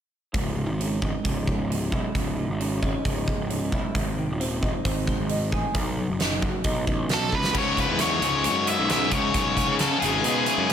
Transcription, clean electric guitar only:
0.34 C#2
0.56 G#2
0.79 C#3
1.02 G#3
1.24 C#3
1.47 G#2
1.71 G#3
1.92 E4
2.14 C#2
2.37 G#2
2.60 C#3
2.83 G#3
3.05 C#3
3.28 G#2
3.51 G#3
3.74 E4
3.95 G#2
4.18 D#3
4.40 C4
4.63 D#4
4.85 C4
5.08 G#3
5.30 D#4
5.52 G#4
5.75 B2
5.98 F#3
6.19 D#4
6.42 F#4
6.64 D#4
6.87 B3
7.10 F#4
7.32 B4
7.54 C#2
7.77 G#2
8.00 C#3
8.23 G#2
8.45 G#3
8.68 E4
8.90 C#3
9.12 G#3
9.35 C#2
9.57 G#2
9.79 C#3
10.01 G#2
10.25 G#3
10.46 E4
10.70 C#3

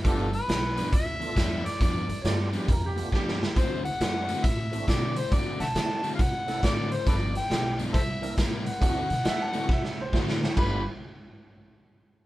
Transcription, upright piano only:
2.22 C#5
2.26 D5
2.57 G4
2.71 A#4
2.86 G4
3.11 F#4
3.15 G4
9.24 D#5
9.28 E5
9.42 A5
9.73 E5
10.01 C5
10.57 B4

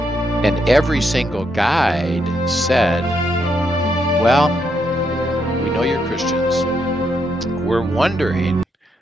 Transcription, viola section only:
Already playing: D3 A#3
0.16 F3 D4
0.57 D3 A#3
0.99 F3 D4
1.40 A3
1.81 F3 C4
2.20 A3
2.61 F3 C4
3.02 A3
3.42 F3 C4
3.83 A3
4.24 F3 C4
4.65 E3 C4
5.04 G3 E4
5.43 E3 C4
5.82 G3 E4
6.21 F3 C4
6.61 A3 F4
7.01 F3 C4
7.42 A3 F4
7.82 A3 D4
8.21 C4 F#4

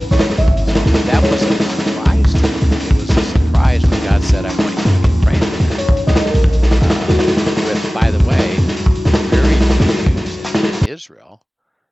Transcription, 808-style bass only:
0.11 B1
0.38 G#1
0.86 C#2
1.13 C#2
2.06 C#2
2.35 C#2
2.62 C#2
3.09 B1
3.36 D#2
3.84 D#2
4.11 D#2
4.85 F#2
5.04 D#2
5.33 D#2
5.60 D#2
6.07 C#2
6.34 A#1
6.82 D#2
7.09 D#2
8.02 E2
8.31 E2
8.58 E2
9.06 D2
9.33 B1
9.80 E2
10.07 E2
10.81 B1

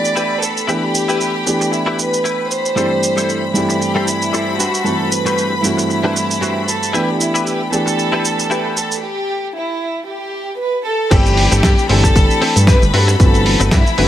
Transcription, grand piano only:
Already playing: E3 A3 B3 D4 G4
0.67 E3 A3 B3 D4 G4
1.45 E3 A3 B3 D4 G4
2.75 G2 E3 A3 C4 D4 G4
3.54 G2 E3 A3 C4 D4 G4
4.84 G2 E3 A3 C4 F#4
5.62 G2 E3 A3 C4 F#4
6.93 E3 A3 B3 D4 G4
7.71 E3 A3 B3 D4 G4
11.10 E3 A3 C4 D4 G4
11.88 E3 A3 C4 D4 G4
13.19 E3 A3 C4 F#4 B4
13.97 E3 A3 C4 F#4 B4

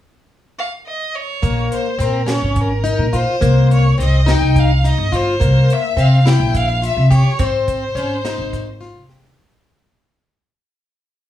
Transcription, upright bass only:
1.43 A#1
1.99 A#2
2.42 G#1
2.98 A#2
3.42 C2
3.99 C2
4.41 C2
4.98 G1
5.41 C2
5.96 C3
6.39 A#1
6.97 C3
7.40 G#1
7.95 G#1
8.38 G#1
8.95 F1

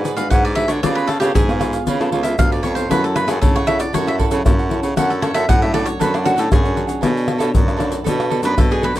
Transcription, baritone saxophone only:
Already playing: G#2
0.31 G#2
0.68 D3
0.83 C#3
1.20 C#3
1.34 G#2
1.87 C#3
2.12 C#2
2.38 D2
2.64 F2
2.90 F#2
3.28 F#2
3.41 C#3
3.93 F#2
4.30 C#3
4.45 F#2
4.81 C#3
4.96 F#2
5.33 F#2
5.48 A2
5.99 F#2
6.36 A2
6.51 F#2
7.02 B2
7.40 B2
7.54 F#2
8.05 B2
8.42 F#2
8.57 B2
8.95 F#2

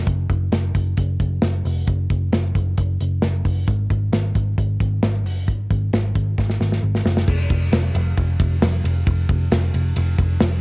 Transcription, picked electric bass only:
0.07 F#1
0.30 F#1
0.52 F#1
0.75 F#1
0.98 F#1
1.20 F#1
1.42 F#1
1.65 F1
1.88 F#1
2.10 F#1
2.32 F#1
2.55 F#1
2.78 F#1
3.01 F#1
3.23 F#1
3.45 F#1
3.68 G#1
3.91 G#1
4.12 G#1
4.35 G#1
4.58 G#1
4.80 G#1
5.03 G#1
5.26 F#1
5.48 G#1
5.71 G#1
5.93 G#1
6.15 G#1
6.38 G#1
6.60 G#1
6.83 G#1
7.05 F#1
7.28 F1
7.50 F1
7.72 F1
7.95 F1
8.18 F1
8.40 F1
8.62 F1
8.84 F1
9.07 F1
9.29 F1
9.52 F1
9.74 F1
9.97 F1
10.19 F1
10.41 F1

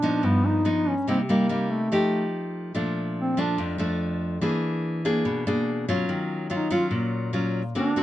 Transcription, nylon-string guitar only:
Already playing: A#2
0.02 F3 B3 D#4
0.23 G2
0.65 F3 B3 D#4
1.08 C3 G3 A#3 D#4
1.29 G3 A#3 D#4
1.49 G3 A#3 D#4
1.92 F3 A3 D#4 G4
2.75 A#2 F3 A3 D4
3.37 F3 A3 D4
3.58 F2
3.78 F3 A3 D4
4.41 E3 A#3 D4 G#4
5.05 A#3 D4 G#4
5.25 B2
5.47 A#3 D4 G#4
5.89 F#3 C#4 F4
6.09 D#3
6.50 F#3 C#4 F4
6.70 F#3 C#4 F4
6.91 A#2
7.33 F#3 C#4 F4
7.75 D3 A#3 C4 F#4
7.96 A#3 C4 F#4

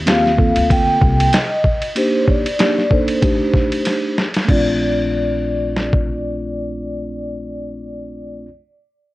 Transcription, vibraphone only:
0.08 F5
0.72 G5
1.34 D#5
1.98 C5
2.23 C#5
2.30 D5
2.61 D5
2.92 C5
4.50 D5

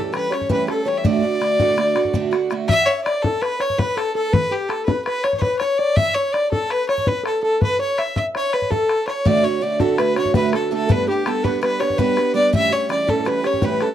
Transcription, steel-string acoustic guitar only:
Already playing: A2 E3 G3 C#4 G4
0.13 E3 G3 C#4 G4
0.31 G3 C#4 G4
0.49 A2 E3 G3 C#4 G4
0.67 G3 C#4 G4
0.85 E3 G3 C#4 G4
1.04 D2 A2 D3 A3 D4 F#4
1.22 D3 A3 D4 F#4
1.40 D3 A3 D4 F#4
1.59 D2 A2 D3 A3 D4 F#4
1.76 D3 A3 D4 F#4
1.95 D3 A3 D4 F#4
2.13 D2 A2 D3 A3 D4 F#4
2.31 D3 A3 D4 F#4
2.50 D3 A3 D4 F#4
9.25 D2 A2 D3 A3 D4 F#4
9.43 D3 A3 D4 F#4
9.61 D3 A3 D4 F#4
9.80 D2 A2 D3 A3 D4 F#4
9.98 D3 A3 D4 F#4
10.16 D3 A3 D4 F#4
10.35 D2 A2 D3 A3 D4 F#4
10.53 D3 A3 D4 F#4
10.71 D3 A3 D4 F#4
10.89 G3 B3 D4 G4
11.07 B3 D4 G4
11.26 G3 B3 D4 G4
11.44 G3 B3 D4 G4
11.61 G3 B3 D4 G4
11.80 B3 D4 G4
11.98 G3 B3 D4 G4
12.16 B3 D4 G4
12.34 G3 B3 D4 G4
12.53 A2 E3 G3 C#4 G4
12.71 C#4 G4
12.89 E3 G3 C#4 G4
13.07 A2 E3 G3 C#4 G4
13.25 E3 G3 C#4 G4
13.43 G3 C#4 G4
13.62 A2 E3 G3 C#4 G4
13.80 G3 C#4 G4

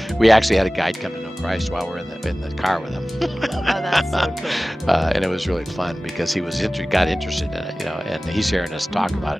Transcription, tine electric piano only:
Already playing: G3 D4 E4 F4 A4 D5
0.09 D3 D4 E4 F4 B4
2.23 D3 D4 E4 F4 A4
3.52 D3 B3 D4 F4 G4
5.66 D3 D4 E4 F4 B4
6.95 D3 D4 E4 F#4 C5
9.09 D3 D4 E4 F#4 A4

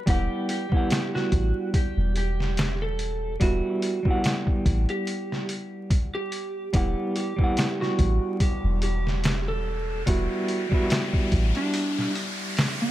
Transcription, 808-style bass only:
0.07 E1
1.32 A1
1.97 E1
3.41 E1
4.66 A1
6.74 E1
7.99 A1
8.64 E1
10.07 E1
11.32 A1

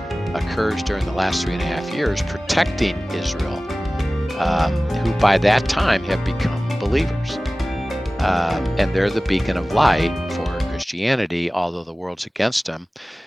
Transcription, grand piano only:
Already playing: A#3 C#4 F4 G#4
0.41 G#3 C4 D#4 G4
0.70 G#3 C4 D#4 G4
1.30 G#3 C4 D#4 G4
2.49 G3 C4 F4 D5
3.09 G3 C4 D4 F4
3.68 G3 C4 D4 G4
4.89 G#3 C4 D4 G5
5.50 G#3 C4 D4 G4
6.09 G#3 C4 D4 A#4
7.29 G#3 C4 D4 G4
7.59 A#3 D4 E4 G4
7.89 A#3 D4 E4 G4
8.49 A#3 D4 E4 G4
9.70 A#3 D4 E4 G4
9.99 G#3 C4 D#4 G4
10.29 G#3 C4 D#4 G4

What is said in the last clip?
occurs during the last three and a half years protecting israel um, Mhm. who by that time have become believers um, Mm. and they're the beacon of light for Christianity, although the world's against them,